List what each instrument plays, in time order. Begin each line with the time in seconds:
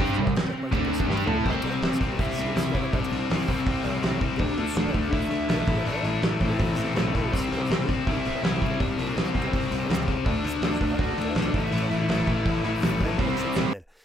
Already playing: lead electric guitar C4 C5
0.00 picked electric bass G2, overdriven electric guitar G3 D4 G4
0.17 picked electric bass C2, overdriven electric guitar C3 G3
0.27 kick
0.36 snare, crash
0.71 picked electric bass D2, overdriven electric guitar D3 A3 D4, kick, crash
1.00 kick
1.08 picked electric bass G2, overdriven electric guitar G3 D4 G4, snare
1.26 picked electric bass A2, overdriven electric guitar A3 E4 A4, floor tom
1.44 picked electric bass C2, overdriven electric guitar C3 G3 C4, lead electric guitar C4 C5, kick, crash
1.63 picked electric bass C2, overdriven electric guitar C3 G3 C4, open hi-hat
1.82 picked electric bass C2, overdriven electric guitar C3 G3 C4, snare, open hi-hat
2.00 picked electric bass C2, overdriven electric guitar C3 G3 C4, kick, open hi-hat
2.19 picked electric bass C2, overdriven electric guitar C3 G3 C4, lead electric guitar E4 E5, kick, open hi-hat
2.37 picked electric bass C2, overdriven electric guitar C3 G3 C4, open hi-hat
2.55 picked electric bass C2, overdriven electric guitar C3 G3 C4, lead electric guitar E4 E5, snare, open hi-hat
2.74 overdriven electric guitar C3 G3 C4, kick, open hi-hat
2.92 picked electric bass C2, overdriven electric guitar C3 G3 C4, lead electric guitar D4 D5, kick, open hi-hat
3.11 picked electric bass C2, overdriven electric guitar C3 G3 C4, open hi-hat
3.29 picked electric bass C2, overdriven electric guitar C3 G3 C4, snare, open hi-hat
3.47 picked electric bass C2, overdriven electric guitar C3 G3 C4, lead electric guitar C4 C5, kick, open hi-hat
3.66 picked electric bass C2, overdriven electric guitar C3 G3 C4, kick, open hi-hat
3.84 picked electric bass C2, overdriven electric guitar C3 G3 C4, open hi-hat
4.02 picked electric bass C2, overdriven electric guitar C3 G3 C4, snare, open hi-hat
4.20 overdriven electric guitar C3 G3 C4, kick, open hi-hat
4.39 picked electric bass D2, overdriven electric guitar D3 A3 D4, lead electric guitar D4 D5, kick, open hi-hat
4.57 picked electric bass D2, overdriven electric guitar D3 A3 D4, open hi-hat
4.76 picked electric bass D2, overdriven electric guitar D3 A3 D4, snare, open hi-hat
4.94 picked electric bass D2, overdriven electric guitar D3 A3 D4, kick, open hi-hat
5.11 picked electric bass D2, overdriven electric guitar D3 A3 D4, lead electric guitar E4 E5, kick, open hi-hat
5.29 picked electric bass D2, overdriven electric guitar D3 A3 D4, open hi-hat
5.48 picked electric bass B1, overdriven electric guitar D3 A3 D4, lead electric guitar E4 E5, snare, open hi-hat
5.67 picked electric bass A1, overdriven electric guitar A2 E3 A3, kick, open hi-hat
5.85 picked electric bass A1, overdriven electric guitar A2 E3 A3, lead electric guitar D4 D5, open hi-hat
6.04 picked electric bass A1, overdriven electric guitar A2 E3 A3, open hi-hat
6.22 picked electric bass A1, overdriven electric guitar A2 E3 A3, snare, open hi-hat
6.40 picked electric bass A1, overdriven electric guitar A2 E3 A3, lead electric guitar C4 C5, kick, open hi-hat
6.59 picked electric bass A1, overdriven electric guitar A2 E3 A3, kick, open hi-hat
6.77 picked electric bass A1, overdriven electric guitar A2 E3 A3, open hi-hat
6.95 picked electric bass B1, overdriven electric guitar A2 E3 A3, snare, open hi-hat
7.15 overdriven electric guitar A2 E3 A3, kick, open hi-hat
7.32 picked electric bass C2, overdriven electric guitar C3 G3 C4, lead electric guitar C4 C5, kick, open hi-hat
7.51 picked electric bass C2, overdriven electric guitar C3 G3 C4, open hi-hat
7.69 picked electric bass C2, overdriven electric guitar C3 G3 C4, snare, open hi-hat
7.87 picked electric bass C2, overdriven electric guitar C3 G3 C4, kick, open hi-hat
8.07 picked electric bass C2, overdriven electric guitar C3 G3 C4, lead electric guitar E4 E5, kick, open hi-hat
8.25 picked electric bass C2, overdriven electric guitar C3 G3 C4, open hi-hat
8.43 picked electric bass C2, overdriven electric guitar C3 G3 C4, lead electric guitar E4 E5, snare, open hi-hat
8.61 overdriven electric guitar C3 G3 C4, kick, open hi-hat
8.79 picked electric bass C2, overdriven electric guitar C3 G3 C4, lead electric guitar D4 D5, kick, open hi-hat
8.98 picked electric bass C2, overdriven electric guitar C3 G3 C4, open hi-hat
9.16 picked electric bass C2, overdriven electric guitar C3 G3 C4, snare, open hi-hat
9.34 picked electric bass C2, overdriven electric guitar C3 G3 C4, lead electric guitar C4 C5, kick, open hi-hat
9.52 picked electric bass C2, overdriven electric guitar C3 G3 C4, kick, open hi-hat
9.71 picked electric bass C2, overdriven electric guitar C3 G3 C4, open hi-hat
9.89 picked electric bass C#2, overdriven electric guitar C3 G3 C4, snare, open hi-hat
10.07 overdriven electric guitar C3 G3 C4, kick, open hi-hat
10.26 picked electric bass D2, overdriven electric guitar D3 A3 D4, lead electric guitar D4 D5, kick, open hi-hat
10.44 picked electric bass D2, overdriven electric guitar D3 A3 D4, open hi-hat
10.62 picked electric bass D2, overdriven electric guitar D3 A3 D4, snare, open hi-hat
10.81 picked electric bass D2, overdriven electric guitar D3 A3 D4, kick, open hi-hat
10.99 picked electric bass D2, overdriven electric guitar D3 A3 D4, lead electric guitar F#4 F#5, kick, open hi-hat
11.17 picked electric bass D2, overdriven electric guitar D3 A3 D4, lead electric guitar D4 D5, open hi-hat
11.35 picked electric bass B1, overdriven electric guitar D3 A3 D4, snare, open hi-hat
11.54 picked electric bass A1, overdriven electric guitar A2 E3 A3, lead electric guitar E4 E5, kick, open hi-hat
11.72 picked electric bass A1, overdriven electric guitar A2 E3 A3, open hi-hat
11.90 picked electric bass A1, overdriven electric guitar A2 E3 A3, open hi-hat
12.09 picked electric bass A1, overdriven electric guitar A2 E3 A3, snare, open hi-hat
12.27 picked electric bass A1, overdriven electric guitar A2 E3 A3, kick, open hi-hat
12.46 picked electric bass A1, overdriven electric guitar A2 E3 A3, kick, open hi-hat
12.64 picked electric bass A1, overdriven electric guitar A2 E3 A3, open hi-hat
12.82 picked electric bass B1, overdriven electric guitar A2 E3 A3, snare, open hi-hat
13.00 overdriven electric guitar A2 E3 A3, kick, open hi-hat
13.18 picked electric bass C2, overdriven electric guitar C3 G3 C4, lead electric guitar C4 C5, kick, open hi-hat
13.37 picked electric bass C2, overdriven electric guitar C3 G3 C4, open hi-hat
13.55 picked electric bass C2, overdriven electric guitar C3 G3 C4, snare, open hi-hat